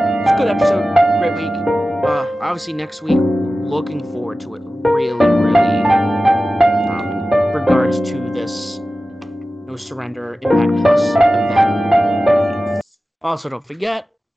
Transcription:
0.00 2.04 G2 medium
0.00 2.04 F3 soft
0.00 2.04 A#3 medium
0.00 1.67 A#4 medium
0.00 0.61 D5 loud
0.00 2.04 E5 medium
0.00 0.23 F5 loud
0.26 0.34 G5 medium
0.61 0.69 D5 medium
0.96 1.69 F5 loud
1.67 2.00 A#4 medium
2.03 3.40 C5 medium
3.08 4.10 G2 medium
3.08 4.11 F#3 soft
3.08 4.11 C4 medium
4.85 5.21 A#4 medium
5.20 7.63 G2 medium
5.20 7.64 F3 medium
5.20 7.64 A#3 medium
5.20 5.57 D5 loud
5.55 5.62 F5 loud
5.85 5.90 A5 medium
5.90 6.23 G5 medium
6.25 6.62 G5 medium
6.60 7.34 F5 loud
7.31 7.68 D5 medium
7.67 8.18 G2 soft
7.67 8.19 F#3 soft
7.67 8.19 C4 medium
7.67 9.04 C5 medium
10.45 10.50 C5 medium
10.50 12.81 G2 medium
10.50 12.81 F3 soft
10.50 12.81 A#3 medium
10.50 10.83 A#4 medium
10.85 11.13 D5 loud
11.16 11.20 E5 medium
11.21 11.57 F5 loud
11.56 11.92 G5 loud
11.92 12.24 F5 medium
12.26 12.81 D5 loud

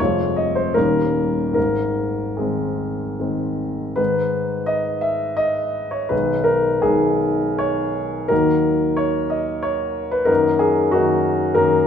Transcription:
0.00 0.74 F1 soft
0.00 0.74 F2 soft
0.00 0.72 C3 soft
0.00 0.72 G#3 soft
0.00 0.73 F4 soft
0.00 0.37 C#5 medium
0.36 0.56 D#5 medium
0.55 0.75 C5 medium
0.74 1.54 D#1 soft
0.74 1.54 D#2 soft
0.74 1.53 D#3 soft
0.74 1.53 G3 soft
0.74 1.53 C#4 soft
0.74 1.53 A#4 medium
1.53 3.93 G#2 soft
1.53 2.38 A#4 medium
1.58 3.96 G#1 soft
2.37 3.16 D#3 soft
2.37 3.16 G#3 soft
2.37 3.16 C4 soft
2.37 3.59 G#4 soft
3.20 3.95 D#3 soft
3.20 3.95 G#3 soft
3.20 3.95 C4 soft
3.96 6.07 G#2 soft
3.96 6.07 D#3 soft
3.96 6.07 G#3 soft
3.96 6.07 D#4 soft
3.96 4.68 B4 medium
4.66 5.03 D#5 medium
5.01 5.38 E5 medium
5.37 5.92 D#5 medium
5.91 6.11 C#5 medium
6.09 6.80 B1 soft
6.09 6.80 D#3 soft
6.09 6.81 G#3 soft
6.09 6.80 D#4 soft
6.09 6.46 B4 medium
6.44 6.81 A#4 medium
6.82 8.26 B1 soft
6.82 8.27 D#3 soft
6.82 8.27 G#3 soft
6.82 8.27 D#4 soft
6.82 7.60 G#4 medium
7.58 8.30 C#5 medium
8.28 10.25 D#2 soft
8.28 10.25 D#3 soft
8.28 10.25 F#3 soft
8.28 10.26 D#4 soft
8.28 8.97 A#4 medium
8.97 9.31 C#5 medium
9.30 9.64 D#5 medium
9.63 10.12 C#5 medium
10.11 10.29 B4 medium
10.25 10.90 F#2 soft
10.25 10.91 D#3 soft
10.25 10.91 A#3 soft
10.25 10.91 D#4 soft
10.25 10.60 A#4 medium
10.59 10.93 G#4 medium
10.91 11.54 F#2 soft
10.91 11.54 D#3 soft
10.91 11.54 A#3 soft
10.91 11.54 D#4 soft
10.91 11.57 F#4 medium
11.54 11.86 F#2 soft
11.54 11.86 D#3 soft
11.54 11.86 A#3 soft
11.54 11.86 D#4 soft
11.54 11.86 A#4 medium

